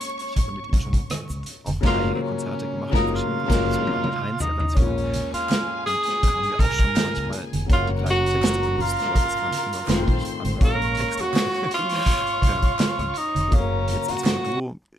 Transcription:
Already playing: G#3 A#3 C#4 F4 C#5 C#6
0.01 closed hi-hat
0.19 closed hi-hat
0.36 kick, closed hi-hat, muted conga, low conga
0.73 C2, kick, closed hi-hat, muted conga, low conga
0.93 kick, closed hi-hat
1.10 muted fretless electric bass stroke, cross-stick, closed hi-hat, high conga
1.30 C#2, closed hi-hat
1.46 closed hi-hat
1.66 F1, closed hi-hat, high conga
1.81 F#1 C#3 F#3 A#3 A#4 A#5, kick, snare, crash
1.85 F4
2.15 C4
2.22 C#4
2.90 F#1 C#3 F#3 A#3 A#4 A#5, kick
2.94 D#4 F4, snare
3.15 F4
3.46 F#1 C#3 F#3 A#3 A#4 A#5, kick, crash
3.51 F4, snare
3.87 high tom
4.04 mid tom
4.40 D#4, floor tom
4.60 floor tom
4.74 A#1 G#3 A#3 C#4 G#4 G#5, kick, closed hi-hat, muted conga
4.79 F4
4.98 closed hi-hat
5.14 closed hi-hat, muted conga
5.33 F4, muted fretless electric bass stroke, closed hi-hat
5.49 snare, clap, closed hi-hat, high conga
5.86 G#4, closed hi-hat
6.05 snare, closed hi-hat
6.23 kick, closed hi-hat, muted conga, low conga
6.43 closed hi-hat
6.59 C2 A#4, kick, closed hi-hat, muted conga, low conga
6.79 kick, closed hi-hat
6.95 C#3 G#3 A#3 F4, muted fretless electric bass stroke, snare, clap, closed hi-hat, high conga
7.16 C#2, closed hi-hat
7.33 closed hi-hat
7.53 F1, closed hi-hat, high conga
7.66 F#1 C#3 F#3 A#3 A#4 F#5, kick, closed hi-hat
7.71 C#4 F4
8.06 closed hi-hat, muted conga
8.10 F#4
8.26 closed hi-hat
8.41 A#4 A#5, snare, clap, closed hi-hat, high conga
8.63 closed hi-hat
8.78 F4, open hi-hat, low conga
8.99 snare, closed hi-hat
9.15 kick, closed hi-hat, muted conga
9.37 closed hi-hat
9.51 closed hi-hat, muted conga
9.73 closed hi-hat
9.87 F1 D#3 A3 C4 F4 C5 C6, snare, clap, closed hi-hat, high conga
10.08 A#1, kick, closed hi-hat
10.25 closed hi-hat
10.44 A1, closed hi-hat, high conga
10.58 A#1 G#3 A#3 C#4 C#5 C#6, kick, closed hi-hat, muted conga
10.63 A#4 F5
10.82 closed hi-hat
10.97 closed hi-hat, muted conga
11.17 F#4, muted fretless electric bass stroke, closed hi-hat
11.33 snare, clap, closed hi-hat, high conga
11.54 closed hi-hat
11.71 F4, closed hi-hat
11.89 snare, closed hi-hat
12.06 kick, closed hi-hat, muted conga, low conga
12.26 closed hi-hat
12.42 C2, kick, closed hi-hat, muted conga, low conga
12.62 kick, closed hi-hat
12.79 muted fretless electric bass stroke, snare, clap, closed hi-hat, high conga
12.99 C#2, closed hi-hat
13.16 D#4, closed hi-hat
13.35 F1, closed hi-hat, high conga
13.48 C#3 F#3 A3 A#4 A#5, kick, closed hi-hat, muted conga
13.53 F#1 C#4 F5
13.58 A#3
13.88 closed hi-hat, muted conga
14.08 F#4, muted fretless electric bass stroke, closed hi-hat
14.24 C#5 C#6, snare, clap, closed hi-hat, high conga
14.45 closed hi-hat

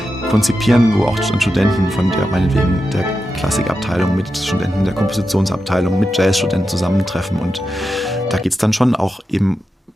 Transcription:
Already playing: F3 C4 E4 A4 E5
0.00 C2 C5 E6
0.15 E4
0.21 A3 C4 F4 A4 C5 F5 C6
0.30 C4
0.35 D6
0.45 A1 A2 C6
0.61 C4
0.69 A3 F4 A4 F5 D6 A6
0.77 F4
0.92 A1 A2 A4 C6
1.08 C4
1.16 A3 F4 A4 F5 A6
1.24 A3
1.39 C2 C3 E5
1.55 A3
1.63 A3 G4 A4 E5 A5 A6
1.71 E4
1.86 C2 C3 G4 B5
2.02 A3
2.09 A3 G4 A4 E5 A6
2.18 G3
2.22 A5
2.32 C#2 C#3 G5
2.48 A3
2.56 A3 A4 E5 A5 A6
2.64 E4
2.78 C#2 C#3 A4 G5
2.95 A3
3.02 A3 A4 E5 A6
3.11 G3
3.26 D2 D3 F#5
3.42 D4
3.50 A3 A4 D5 A5 A6
3.74 A1 A2 D4 B5
3.90 A3
3.98 A3 A4 D5 A5 A6
4.07 D4
4.23 D2 D3 F#5
4.40 A3
4.47 A3 A4 D5 A6
4.56 A4
4.71 A1 A2 D4
4.88 A3
4.96 A3 C4 A4 D5 A6
5.05 D4
5.20 G2, triangle
5.33 B3
5.44 G3 D4 B4
5.56 B4
5.68 D2 B4 G5
5.80 D5
5.91 G3 D4 B4 F#5
6.04 G4
6.16 F#2 E5
6.28 C4
6.38 A3 D4 C5 D5
6.51 C5
6.63 F#2 A4 C5 A5
6.75 D5
6.86 A3 D4 C5 D5
6.99 A4
7.10 G2
7.22 B3
7.34 B3 D4 G4 B4
7.46 B4
7.58 D2 G4 G5 A5
7.69 D5
7.81 B3 G4 B4 G5
7.93 G4
8.04 B2 D5 F#5
8.16 B3
8.28 B3 D4 G4 B4 E5

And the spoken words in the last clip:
konzipieren, wo auch Studenten von der meinetwegen der Klassikabteilung mit Studenten der Kompositionsabteilung mit Jazzstudenten zusammentreffen und da geht es dann schon auch eben